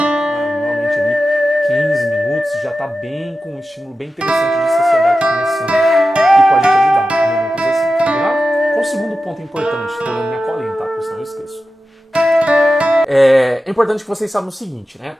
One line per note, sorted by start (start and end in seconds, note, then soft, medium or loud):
0.00 1.81 D4 medium
0.00 1.73 E4 medium
0.00 3.83 D5 medium
1.81 2.05 C#4 medium
2.05 2.29 C4 medium
2.29 2.52 B3 medium
2.52 3.77 A#3 medium
4.21 5.21 G4 medium
4.28 5.68 E4 medium
4.28 4.78 E5 loud
4.78 4.91 F5 loud
4.91 5.05 E5 loud
5.05 5.18 F5 loud
5.18 6.15 G4 medium
5.18 5.65 E5 loud
5.68 5.97 E4 medium
5.68 6.14 E5 medium
5.97 7.09 D4 medium
6.15 6.63 G4 medium
6.15 6.59 G5 loud
6.62 8.68 G4 medium
6.62 7.07 G5 medium
7.10 7.57 E4 medium
7.10 7.56 E5 medium
7.58 7.99 E4 medium
7.58 8.14 E5 medium
7.99 10.26 E4 soft
8.06 10.49 D4 medium
8.12 9.31 D5 medium
9.56 10.00 A#3 medium
9.56 10.11 A#4 medium
10.00 10.12 A#3 soft
10.06 12.94 A3 soft
10.06 11.66 A4 medium
12.14 12.41 E4 medium
12.14 12.49 E5 medium
12.41 12.80 E4 medium
12.47 13.04 D4 medium
12.47 12.81 D5 medium
12.80 13.04 E4 medium
12.80 13.04 E5 medium